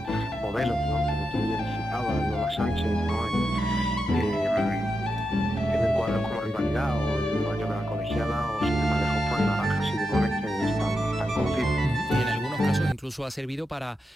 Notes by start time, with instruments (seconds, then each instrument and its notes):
0.06 double bass A1, nylon-string guitar E3 A3 C#4 E4, string section A3 C#4 E4, violin A5
0.32 double bass C2, violin E5
0.57 double bass D2, nylon-string guitar D3 A3 C4 F4, string section C4 D4 F4, violin F5
1.08 violin A5
1.33 double bass A1, nylon-string guitar D3 A3 C4 F4, string section C4 D4 F4
1.59 violin G5
2.08 double bass D2, nylon-string guitar D3 A3 C4 F4, string section C4 D4 F4
2.34 violin F5
2.57 double bass E2, nylon-string guitar B2 D3 G#3 B3 E4, string section G#3 D4 E4, violin G#5
3.09 violin C#6
3.32 double bass B1, nylon-string guitar B2 D3 G#3 B3 E4, string section G#3 D4 E4
3.58 violin B5
3.97 violin C#6
4.06 double bass E2, nylon-string guitar B2 D3 G#3 B3 E4, string section G#3 D4 E4, violin B5
4.14 violin A5
4.22 violin B5
4.32 double bass G1, violin E5
4.57 double bass A1, nylon-string guitar E3 G3 C#4 E4, string section A3 C#4 G4, violin G5
5.06 violin A5
5.31 double bass E1, nylon-string guitar E3 G3 C#4 E4, string section A3 C#4 G4
5.56 violin E5
6.07 double bass A1, nylon-string guitar E3 G3 C#4 E4, string section A3 C#4 G4, violin C#5
6.57 double bass D2, nylon-string guitar D3 A3 D4 F4, string section A3 D4 F4, violin D5
7.07 vibraphone G4
7.31 double bass A1, nylon-string guitar D3 A3 D4 F4, string section A3 D4 F4, vibraphone A4
7.57 vibraphone F5
7.83 vibraphone E5
8.08 double bass D2, nylon-string guitar D3 A3 D4 F4, string section A3 D4 F4, vibraphone D5, bandoneon D5
8.59 double bass D2, nylon-string guitar D3 A3 D4 F4, string section A3 D4 F4, bandoneon F5, violin A5
9.36 double bass A1, nylon-string guitar D3 G3 A#3 D4 A4, string section A3 D4 F4
9.60 double bass G1, string section A#3 G4 A4, violin G5, bandoneon A5
9.80 bandoneon A#5
9.98 bandoneon A5
10.12 double bass D2, nylon-string guitar D3 G3 A#3 D4 A4, string section A#3 G4 A4, bandoneon G5
10.31 bandoneon A5
10.47 bandoneon A#5
10.61 double bass A1, nylon-string guitar D3 A3 D4 E4, string section D4 E4 A4, violin E5, bandoneon A5
10.79 bandoneon C#6
10.96 bandoneon D6
11.13 bandoneon E6
11.29 bandoneon D6
11.35 double bass E1, nylon-string guitar D3 A3 C4 F#4, string section D4 E4 A4
11.46 bandoneon C#6
11.60 double bass D2, string section D4 F#4 C5, violin A5, bandoneon C6
11.78 bandoneon B5
11.95 bandoneon A5
12.09 double bass A1, nylon-string guitar D3 A3 C4 F#4, string section D4 F#4 C5, bandoneon F#5
12.27 bandoneon A5
12.44 bandoneon B5
12.58 double bass G1, nylon-string guitar D3 G3 A#3 D4 A4, string section A#3 G4 A4, violin G5, bandoneon A5
12.63 bandoneon A#5
12.68 bandoneon A5
12.74 bandoneon G5